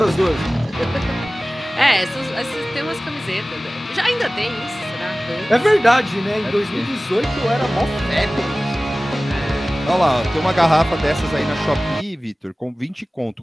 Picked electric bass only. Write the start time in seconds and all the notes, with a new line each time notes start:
0.08 D#1
0.18 E1
0.37 G#1
0.45 D#1
0.74 E1
0.94 A1
1.02 A#1
7.24 C#2
7.43 C#2
7.61 C#2
7.80 C#2
7.99 A#1
8.17 G#1
8.37 C#2
8.56 C#2
8.74 C#2
8.94 C#2
9.13 C#2
9.31 G#1
9.49 C#2
9.68 C#2
9.87 C#2
10.06 G#1
10.24 G#1
10.43 G#1
10.62 G#1
10.81 G#1
11.00 F#1
11.19 D#2
11.37 G#1
11.57 G#1
11.75 G#1
11.93 G#1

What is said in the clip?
das duas? É, essas, essas tem umas camisetas. Já ainda tem isso? Será? Hans? É verdade, né? Em Deve 2018 era mó febre, assim, né? Tipo, É. Olha lá, tem uma garrafa dessas aí na Shopee, Vitor, com 20 conto.